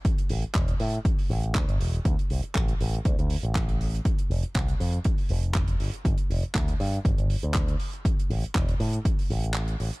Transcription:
<<
  \new Staff \with { instrumentName = "Picked electric bass" } { \clef bass \time 4/4 \key a \phrygian \tempo 4 = 120 r8 a,,16 r16 e,,16 r16 a,16 r8. a,,8 d,16 g,,16 e,,16 r16 | d,16 r16 c,16 r16 a,,16 r16 a,,16 r16 d,16 d,16 r16 a,,4 r16 | r8 f,,16 r16 c,16 r16 f,16 r8. f,,8. r16 g,,16 r16 | g,,16 r16 f,,16 r16 d,16 r16 g,16 r16 g,,16 g,,16 r16 d,8 r8. |
r8 a,,16 r16 e,,16 r16 a,16 r8. a,,8. r16 a,,16 r16 | }
  \new DrumStaff \with { instrumentName = "Drums" } \drummode { \time 4/4 <hh bd>16 hh16 hho16 hh16 <hc hh bd>16 hh16 hho16 hh16 <hh bd>16 hho16 hho16 hh16 <hc hh bd>16 hh16 hho16 hh16 | <hh bd>16 hh16 hho16 hh16 <hc hh bd>16 hh16 hho16 hh16 <hh bd>16 hh16 hho16 hh16 <hc hh bd>16 hh16 hho16 hh16 | <hh bd>16 hh16 hho16 hh16 <hc hh bd>16 hh16 hho16 hh16 <hh bd>16 hho16 hho16 hh16 <hc hh bd>16 hh16 hho16 hh16 | <hh bd>16 hh16 hho16 hh16 <hc hh bd>16 hh16 hho16 hh16 <hh bd>16 hh16 hho16 hh16 <hc hh bd>16 hh16 hho16 hh16 |
<hh bd>16 hh16 hho16 hh16 <hc hh bd>16 hh16 hho16 hh16 <hh bd>16 hho16 hho16 hh16 <hc hh>16 hh16 hho16 hh16 | }
>>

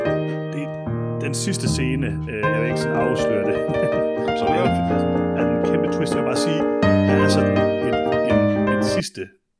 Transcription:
\new Staff \with { instrumentName = "Grand piano" } { \time 3/4 \key ees \major \tempo 4 = 81 << { ees''2~ ees''8 r8 | c''8 bes'16 c''16 d''8 ees''16 d''16 ees''8 f''16 g''16 | f''2~ f''8 r8 | ees''8 c''16 d''16 ees''8 f''16 ees''16 d''8 c''16 d''16 | } \\ { <ees ees' g'>4 bes,4 ees,4 | \tuplet 3/2 { ees8 <bes ees' g'>8 <bes ees' g'>8 <bes ees' g'>8 <bes ees' g'>8 <bes ees' g'>8 <bes ees' g'>8 <bes ees' g'>8 <bes ees' g'>8 } | \tuplet 3/2 { f,8 <bes d' aes'>8 <bes d' aes'>8 <bes d' aes'>8 <bes d' aes'>8 <bes d' aes'>8 <bes d' aes'>8 <bes d' aes'>8 <bes d' aes'>8 } | \tuplet 3/2 { g,8 <bes ees' g'>8 <bes ees' g'>8 <bes ees' g'>8 <bes ees' g'>8 <bes ees' g'>8 aes,8 <aes ees' g'>8 <aes ees' g'>8 } | } >> }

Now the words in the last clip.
det, det, den sidste scene, øh, jeg vil ikke sådan afsløre det, men Jamen, så er det det er fordi der er sådan er en kæmpe twist. Jeg vil bare sige, der er sådan et, en, et sidste